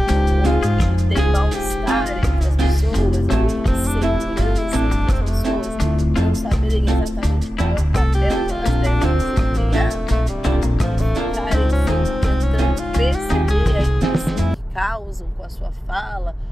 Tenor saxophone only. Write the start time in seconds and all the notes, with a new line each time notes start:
Already playing: G4
0.46 F4
1.19 G#4
1.54 G4
1.90 F4
3.32 A3
3.67 C4
3.86 D4
4.04 E4
4.40 F4
4.58 E4
4.76 D4
5.12 C4
5.22 G#3
5.29 A3
7.97 A4
8.15 G4
8.51 F4
8.86 D4
9.04 C4
9.58 A#3
9.75 A3
10.11 A3
10.29 G3
10.46 G3
10.82 F3
11.00 A3
11.18 A#3
11.54 C4
11.72 C#4
11.89 C4
12.25 C4
12.43 C#4
12.79 F4
13.15 G4
13.50 G#4
14.03 C4
14.39 E4